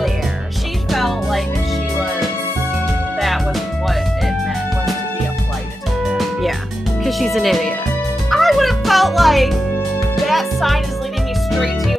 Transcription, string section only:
Already playing: G4 G5
0.89 A4 A5
1.23 F#4 F#5
1.32 G4 G5
1.41 A4 A5
1.48 B4 B5
1.55 C#5 C#6
4.21 A4 A5
6.86 B4 B5
9.51 A4 A5
11.50 F#4 F#5

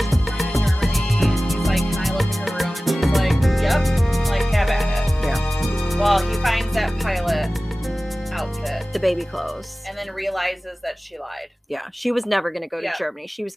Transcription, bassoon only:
3.43 C4
3.98 A#3
4.53 G#3
5.08 D#3
5.63 F3
7.84 C4
8.39 A#3
8.66 C4

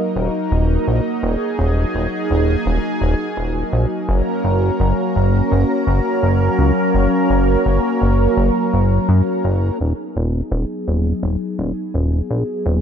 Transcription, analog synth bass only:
0.16 D#1
0.52 D#1
0.87 A#1
1.23 D#1
1.59 D#1
1.94 D#1
2.30 D#1
2.66 D#1
3.01 D#1
3.37 D#1
3.73 A#1
4.09 F#1
4.44 F#1
4.80 F#1
5.16 F#1
5.51 F#1
5.87 F#1
6.23 F#1
6.59 C#2
6.94 F#1
7.30 F#1
7.66 F#1
8.02 F#1
8.37 F#1
8.73 F#1
9.09 F#2
9.44 F#1
9.80 D#1
10.16 D#1
10.52 D#1
10.87 D#1
11.23 D#1
11.59 D#1
11.94 D#1
12.30 A#1
12.66 D#1

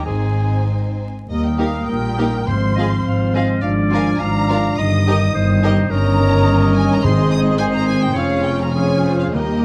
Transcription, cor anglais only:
0.06 G#4
1.29 A#4
2.47 C5
3.61 D5
4.79 D#5
5.91 C#5
7.04 C5
7.60 C5
8.16 C#5
8.74 C#5
9.05 C5
9.36 A#4

